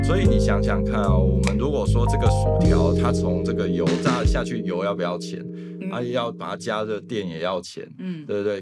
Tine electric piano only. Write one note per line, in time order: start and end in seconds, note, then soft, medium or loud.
0.00 0.20 A#3 medium
0.00 0.21 F4 medium
0.00 0.22 G#4 medium
0.00 0.23 C#5 medium
0.23 2.60 G#3 medium
0.23 2.61 G4 medium
0.23 1.83 A#4 medium
0.28 1.83 C5 medium
2.07 2.25 F5 soft
2.07 2.25 A#5 soft
2.26 2.45 C5 soft
2.26 2.44 G5 medium
2.46 2.84 A#4 soft
2.46 2.83 D#5 soft
2.59 6.48 F3 medium
2.59 6.50 D#4 medium
2.67 6.52 G4 medium
2.67 6.54 G#4 medium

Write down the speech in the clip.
所以你想想看哦，我们如果说这个薯条，它从这个油炸下去，油要不要钱？嗯啊，要把它加热，电也要钱，嗯对不对？